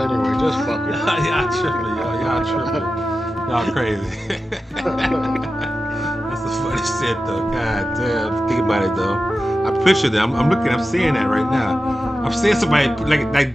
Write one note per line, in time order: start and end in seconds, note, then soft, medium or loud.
0.00 4.62 A2 soft
0.00 0.63 C4 medium
0.61 1.07 D4 medium
1.06 1.94 F4 loud
1.95 2.80 E4 medium
2.80 2.97 F4 medium
2.97 3.26 E4 medium
3.26 3.44 F4 medium
3.44 4.28 E4 medium
4.73 4.82 D4 soft
4.79 13.37 A2 soft
4.79 5.46 C4 medium
5.44 5.54 E4 medium
5.53 6.26 D4 medium
6.24 6.31 E4 medium
6.30 6.40 F4 medium
6.39 6.72 E4 medium
6.70 7.17 F4 medium
7.16 7.59 E4 medium
7.60 8.30 D4 medium
8.28 8.99 E4 medium
8.97 9.32 F4 medium
9.30 9.42 A4 medium
9.40 10.01 G4 loud
10.28 10.89 A#3 medium
10.94 12.09 C4 medium
12.07 12.99 A#3 medium
12.97 13.37 A3 medium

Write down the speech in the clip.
anyway. Just fuck it. y'all tripping, y'all. Y'all tripping. Y'all crazy. That's the funny shit, though. God damn. Think about it, though. I picture them. I'm, I'm looking. I'm seeing that right now. I'm seeing somebody like like